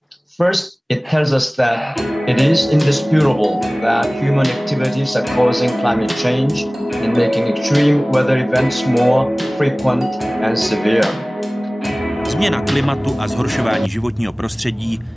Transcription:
1.96 E3 G#3 B3 G#4 E5, kick, closed hi-hat
2.39 E4 C#5, closed hi-hat
2.62 kick
2.80 D#4 B4, snare, closed hi-hat
3.20 kick, closed hi-hat
3.44 A4 F#5
3.61 E3 G#3 B3 G#4 E5, kick, closed hi-hat
4.03 G#3 B3 D#4 F#4 D#5, kick, closed hi-hat
4.44 snare, closed hi-hat
4.85 closed hi-hat
5.24 C#3 G#3 B3 G#4 E5, kick, closed hi-hat
5.29 E4
5.68 D#4 B4, closed hi-hat
5.91 kick
6.09 B3 G#4, snare, closed hi-hat
6.50 kick, closed hi-hat
6.74 G#4 E5
6.90 C#3 G#3 B3 E4, kick, closed hi-hat
7.15 E4 C#5
7.30 G#3 B3 E4, closed hi-hat
7.57 D#4 B4
7.75 snare, closed hi-hat
8.14 closed hi-hat
8.55 E3 G#3 E5, kick, closed hi-hat
8.59 B3 G#4
8.97 E4 C#5, closed hi-hat
9.20 kick
9.38 D#4 B4, snare, closed hi-hat
9.79 kick, closed hi-hat
10.01 A4 F#5
10.20 E3 G#3 B3 G#4 E5, kick, closed hi-hat
10.61 G#3 B3 D#4 F#4 D#5, kick, closed hi-hat
11.02 snare, closed hi-hat
11.43 closed hi-hat
11.82 C#3 G#3 B3 G#4 E5, kick, closed hi-hat
11.87 E4
12.25 D#4 B4, closed hi-hat
12.49 kick
12.67 B3 G#4, snare, closed hi-hat
13.08 kick, closed hi-hat
13.30 G#4 E5
13.47 C#3 G#3 B3 E4, kick, closed hi-hat
13.51 snare
13.71 E4 C#5, snare

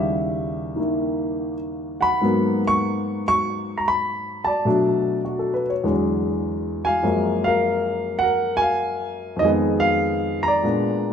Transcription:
Already playing: D#2 C#3 G3 E4 G4 E5
0.76 D#3 A#3 E4
2.01 F#5 B5
2.21 G#2 F#3 A#3 B3
2.67 C#6
3.28 C#6
3.78 A#5
3.88 B5
4.45 D5 A5
4.65 B2 F#3 A3 D4
5.25 F#4
5.39 A4
5.54 B4
5.70 C#5
5.84 E2 D3 F#3 G#3
6.85 F5 G#5
7.03 F#2 F3 G#3 A#3
7.44 A#4 F5
8.19 F#5
8.23 A#4
8.57 G#5
8.62 F5
9.36 F2 D#5
9.41 D#3 G#3 G#4
9.48 B3
9.80 F5
10.43 A#5
10.48 D5
10.63 A#2 G#3 B3 D4

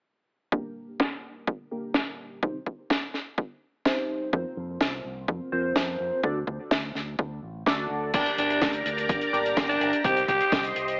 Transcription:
0.52 A#3 D4 G4 A#4, kick
1.00 kick, snare
1.47 kick
1.71 A#3 D4 G4 A#4
1.94 kick, snare
2.43 C4 D#4 G4 C5, kick
2.66 kick
2.90 kick, snare
3.14 snare
3.38 kick
3.85 C4 D#4 G4 C5, kick, snare
4.33 F2 C4 F4 A#4 C5, kick
4.57 F2
4.81 C2, kick, snare
5.04 C2
5.28 F2, kick
5.52 F2 C4 F4 A#4 C5
5.76 F2, kick, snare
6.00 F2
6.23 D2 D4 F#4 A4 D5, kick
6.47 D2, kick
6.71 D2, kick, snare
6.95 D2, snare
7.19 D2, kick
7.43 A1
7.66 D2 D4 F#4 A4 D5, kick, snare
7.90 D2
8.14 G1 D4 G4 A#4 D5 A#5, kick, closed hi-hat, crash
8.26 closed hi-hat
8.38 G1 D4, closed hi-hat
8.50 closed hi-hat
8.62 D2, kick, snare, closed hi-hat
8.73 closed hi-hat
8.86 D2, closed hi-hat
8.98 closed hi-hat
9.09 G1, kick, closed hi-hat
9.21 closed hi-hat
9.33 G1 D4 G4 A#4 D5, closed hi-hat
9.46 closed hi-hat
9.57 G1, kick, snare, closed hi-hat
9.69 D4, closed hi-hat
9.81 G1, closed hi-hat
9.93 closed hi-hat
10.04 C2 C4 D#4 G4 C5 D#5 C6, kick, closed hi-hat
10.17 closed hi-hat
10.28 C2 G4, kick, closed hi-hat
10.41 closed hi-hat
10.52 C2, kick, snare, closed hi-hat
10.64 closed hi-hat
10.76 C2, closed hi-hat
10.88 closed hi-hat

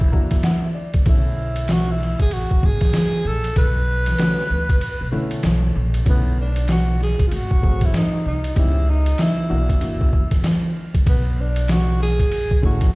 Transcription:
Already playing: E4
0.01 kick
0.12 E3 A#3 D4 F#4 A#5, kick
0.31 kick, snare, ride
0.43 F#5, snare, hi-hat pedal, ride
0.63 E5
0.75 D5
0.94 kick, ride
1.06 B1 D3 A3 C#4 E4, kick, ride
1.56 ride
1.68 F#4, snare, hi-hat pedal, ride
1.91 E4
2.01 snare
2.19 A1 G#4, kick, ride
2.31 F#4, ride
2.51 kick
2.63 G#1 G#4, kick
2.81 kick, snare, ride
2.93 snare, hi-hat pedal, ride
3.25 A#1 A4
3.44 ride
3.56 B1 B4, kick, ride
4.06 snare, ride
4.18 D3 A3 C#4 F#4, snare, hi-hat pedal, ride
4.39 snare
4.50 D2
4.69 kick, ride
4.81 ride
5.01 B1
5.12 B2 D3 A3 C#4 E4
5.31 ride
5.43 B1, snare, hi-hat pedal, ride
5.75 A#1
5.94 ride
6.05 B1 D3 A3 C#4 E4, kick, ride
6.09 B3
6.41 D4
6.56 ride
6.68 F#4, snare, hi-hat pedal, ride
7.01 G#4, snare
7.19 A1, kick, ride
7.27 F4
7.31 G#1 F#4, ride
7.51 kick
7.61 G#1 F#3 A3 C4 G#4, kick
7.81 E4, kick, snare, ride
7.94 snare, hi-hat pedal, ride
7.98 D#4
8.26 C2 D#4
8.44 ride
8.55 C#2 E3 B3 C#4 G4, kick, ride
8.59 E4
8.90 D#4
9.06 ride
9.18 E4, snare, hi-hat pedal, ride
9.49 B1 E3 A#3 D4 F#4
9.69 kick, ride
9.81 F#1 E3 A#3 D4 F#4, ride
10.01 kick
10.13 kick
10.31 kick, snare, ride
10.44 snare, hi-hat pedal, ride
10.94 kick, ride
11.06 B1 B3, kick, ride
11.41 D4
11.56 ride
11.68 F#4, snare, hi-hat pedal, ride
12.01 G#4, snare
12.19 A1, kick, ride
12.31 ride
12.51 kick
12.62 G#1 D3 A3 C#4 E4 F#4, kick
12.81 kick, snare, ride

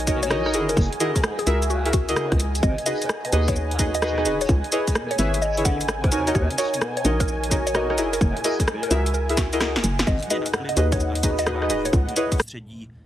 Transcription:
Already playing: A#1 G#5
0.07 D#4 F#4 A#4 C#5 D#5, kick, closed hi-hat, shaker
0.23 C#5, closed hi-hat, shaker
0.30 D#4 F#4 A#4 C#5 D#5, cross-stick, shaker
0.46 D#4 F#4 A#4 C#5 D#5, cross-stick
0.54 F#1 E4 F#4 G#4 A#4 D#5, closed hi-hat, shaker
0.69 A#4, closed hi-hat, shaker
0.77 F#1, kick, shaker
0.93 closed hi-hat
1.00 E4 F#4 G#4 A#4 D#5, closed hi-hat, shaker
1.16 kick, closed hi-hat, shaker
1.24 cross-stick, shaker
1.39 G#4, closed hi-hat
1.47 C#2 E4 F#4 G#4 A#4 E5, closed hi-hat, shaker
1.62 closed hi-hat, shaker
1.70 F#4, shaker
1.85 E4 F#4 G#4 A#4 E5, closed hi-hat
1.93 F#4, kick, closed hi-hat, shaker
2.09 E4 F#4 G#4 A#4 D#5, closed hi-hat, shaker
2.16 E4 F#4 G#4 A#4 D#5, cross-stick, shaker
2.32 C#2, kick, cross-stick, closed hi-hat
2.40 closed hi-hat, shaker
2.55 closed hi-hat, shaker
2.63 G#1 D#5 G#5, kick, shaker
2.78 closed hi-hat
2.86 D#4 F#4 G#4 B4 D#5, closed hi-hat, shaker
3.02 closed hi-hat, shaker
3.09 cross-stick, shaker
3.25 D#5, closed hi-hat
3.33 D#2 D#4 F#4 G#4 B4 D#5, closed hi-hat, shaker
3.48 C#5, kick, closed hi-hat, shaker
3.56 shaker
3.71 closed hi-hat
3.79 D#4 F#4 G#4 B4 D#5, kick, closed hi-hat, shaker
3.94 D#5, closed hi-hat, shaker
4.02 D#4 F#4 G#4 B4 D#5, cross-stick, shaker
4.18 D#4 F#4 G#4 B4 D#5, cross-stick
4.26 D#1 D#4 F#4 G#4 B4 D#5, closed hi-hat, shaker
4.41 C#5, closed hi-hat, shaker
4.49 C#2, kick, shaker
4.64 closed hi-hat
4.72 E4 G#4 B4 C#5 D#5, closed hi-hat, shaker
4.87 kick, closed hi-hat, shaker
4.95 cross-stick, shaker
5.11 C#5, closed hi-hat
5.19 G#1 E4 G#4 B4 C#5 E5, closed hi-hat, shaker
5.34 closed hi-hat, shaker
5.42 D#5, shaker
5.57 E4 G#4 B4 C#5 E5, closed hi-hat
5.65 F#5, kick, closed hi-hat, shaker
5.81 closed hi-hat, shaker
5.88 cross-stick, shaker
6.04 kick, cross-stick, closed hi-hat
6.12 D#2 D#4 F#4 A#4 C#5 G#5, closed hi-hat, shaker
6.27 D#4 F#4 A#4 C#5 D#5, closed hi-hat, shaker
6.35 D#2 C#5, kick, shaker
6.50 closed hi-hat
6.58 D#4 F#4 A#4 C#5 D#5, closed hi-hat, shaker
6.74 closed hi-hat, shaker
6.82 cross-stick, shaker
6.97 C#5, closed hi-hat
7.05 A#1 D#4 F#4 A#4 C#5 D#5, closed hi-hat, shaker
7.20 A#4, kick, closed hi-hat, shaker
7.28 shaker
7.44 closed hi-hat
7.51 D#4 F#4 A#4 C#5 D#5, kick, closed hi-hat, shaker
7.67 C#5, closed hi-hat, shaker
7.75 D#4 F#4 A#4 C#5 D#5, cross-stick, shaker
7.90 D#4 F#4 A#4 C#5 D#5, cross-stick
7.98 F#1 E4 F#4 G#4 A#4 D#5, closed hi-hat, shaker
8.13 A#4, closed hi-hat, shaker
8.21 F#1, kick, shaker
8.37 closed hi-hat
8.44 E4 F#4 G#4 A#4 D#5, closed hi-hat, shaker
8.60 kick, closed hi-hat, shaker
8.68 cross-stick, shaker
8.83 A#4, closed hi-hat
8.91 C#2 E4 F#4 G#4 A#4 E5, closed hi-hat, shaker
9.06 closed hi-hat, shaker
9.14 A#4, shaker
9.29 E4 F#4 G#4 A#4 E5, closed hi-hat
9.37 F#4, kick, snare, closed hi-hat, shaker
9.53 E4 F#4 G#4 A#4 D#5, closed hi-hat, shaker
9.61 E4 G#4 A#4 D#5, cross-stick, snare, shaker
9.76 E1, snare, closed hi-hat
9.84 F#1, closed hi-hat, shaker
9.99 snare, closed hi-hat, shaker
10.07 G#1 D#5 F#5, kick, shaker
10.23 closed hi-hat
10.30 D#4 F#4 G#4 B4 D#5, closed hi-hat, shaker
10.46 closed hi-hat, shaker
10.54 cross-stick, shaker
10.69 D#5, closed hi-hat
10.77 D#2 D#4 F#4 G#4 B4 D#5, closed hi-hat, shaker
10.92 C#5, kick, closed hi-hat, shaker
11.00 shaker
11.15 closed hi-hat
11.23 D#4 F#4 G#4 B4 D#5, kick, closed hi-hat, shaker
11.39 D#5, closed hi-hat, shaker
11.47 D#4 F#4 G#4 B4 D#5, cross-stick, shaker
11.62 D#4 F#4 G#4 B4 D#5, cross-stick
11.70 D#1 D#4 F#4 G#4 B4 D#5, closed hi-hat, shaker
11.85 C#5, closed hi-hat, shaker
11.93 C#2, kick, shaker
12.09 closed hi-hat
12.16 E4 G#4 B4 C#5 D#5, closed hi-hat, shaker
12.32 kick, closed hi-hat, shaker

